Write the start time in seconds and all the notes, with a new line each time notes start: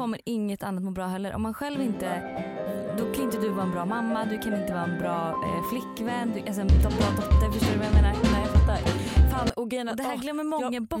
1.73 C3 E3 G3 C4 E4 A4
1.93 G3 C4 E4 A4
2.05 G3 C4 E4 A4 E5 G5
2.24 G3 C4 E4 A4 E5 G5
2.36 C3 E3 G3 C4 E4 A4 E5 G5
2.56 G3 C4 E4 A4 C5 D#5
2.66 G3 C4 E4 A4 C5 D#5
2.86 G3 C4 E4 A4 C5 D#5
2.98 C3 E3 G3 C4 E4 A4 C5
3.16 G3 C4 E4 A4 C5
3.29 G3 C4 E4 A4 C5
3.48 G3 C4 E4 A4 C5
3.60 C3 E3 G3 C4 E4 A4
3.80 G3 C4 E4 A4
3.90 G3 C4 E4 A4 G5
4.10 C4 E4 A4 D#5
4.14 G3
4.22 C3 E3 G3 C4 E4 A4 G5
4.41 G3 C4 E4 A4 G5
4.51 G3 C4 E4 D#5
4.56 A4
4.71 C4 E4 A4 G5
4.75 G3
4.82 C3 E3 G3 C4 E4 A4 G5
5.02 G3 C4 E4 A4 D#5
5.13 G3 C4 E4 A4 G5
5.33 G3 C4 E4 A4 C6
5.45 C3 E3 G3 C4 E4 A4
5.64 G3 C4 E4 A4
5.76 G3 C4 E4 A4
5.96 G3 C4 E4 A4
6.07 C3 E3 G3 C4 E4 A4
6.27 G3 C4 E4 A4
6.38 G3 C4 E4 A4
6.58 G3 C4 E4 A4
6.69 C2 C3 E3 G3 C4 E4 A4, kick, snare
6.79 snare
6.89 G3 C4 E4 A4 A#4, snare
7.00 G2 C3 E3 G3 C4 E4 A4 C5, snare, hi-hat pedal
7.18 G3 C4 E4 A4 D#5, muted upright bass stroke, snare
7.30 G3 C4 E4 A4 C5, kick, snare
7.49 A2 G3 C4 E4 A4, snare
7.61 G2 C3 E3 G3 C4 E4 A4, snare, hi-hat pedal
7.82 G3 C4 E4 A4, muted upright bass stroke, snare
7.88 snare
7.93 C2 C3 E3 G3 C4 E4 A4, kick, snare
8.12 G3 C4 E4 A4 A#4, muted upright bass stroke, snare
8.23 C2 C3 E3 G3 C4 E4 A4 C5, snare, hi-hat pedal
8.43 G3 C4 E4 A4 D#5, muted upright bass stroke, snare
8.54 E2 G3 C4 E4 A4 C5, kick, snare
8.74 G3 C4 E4 A4, muted upright bass stroke, snare
8.84 G2 C3 E3 G3 C4 E4 A4 A5, snare, hi-hat pedal
9.05 G3 C4 E4 A4, muted upright bass stroke, snare
9.11 G5, snare
9.16 C2 C3 E3 G3 C4 E4 A4, kick, snare
9.35 G3 C4 E4 A4 E5, muted upright bass stroke, snare
9.46 C3 E3 G3, snare, hi-hat pedal